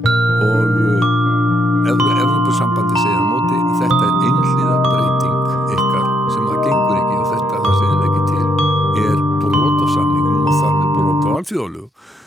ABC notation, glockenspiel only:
X:1
M:4/4
L:1/16
Q:1/4=64
K:Bb
V:1 name="Glockenspiel"
f'4 d'4 c'4 b3 z | e'4 d'4 c'4 b3 z | d'4 d'4 c'4 b3 z |]